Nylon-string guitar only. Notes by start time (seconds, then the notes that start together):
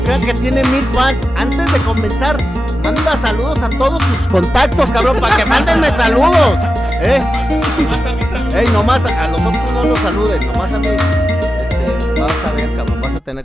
0.06 F3
0.22 A#3
0.51 D#4
0.81 A#3
0.94 A#4
1.23 A#3
1.39 C#4
1.97 A#3
2.10 A#4
2.39 F3
2.55 A#3
2.84 D#4
3.13 A#3
3.26 A#4
3.55 A#3
3.71 C#4
4.30 A#3
4.43 A#4
4.72 F3
4.88 A#3
5.17 F4
5.46 C4
5.59 A#3
5.75 A#3
5.89 A#3
6.05 C4
6.63 A#3
6.76 A#4
7.05 F3
7.21 A#3
7.50 D#4
7.79 A#3
7.92 A#4
8.21 A#3
8.37 C4
8.95 A#3
9.08 A#4
9.37 F3
9.53 A#3
9.83 D#4
10.12 A#3
10.25 A#4
10.55 A#3
10.70 C#4
11.29 A#3
11.42 A#4
11.71 F3
11.87 A#3
12.16 D#4
12.45 A#3
12.58 A#4
12.88 A#3
13.04 C#4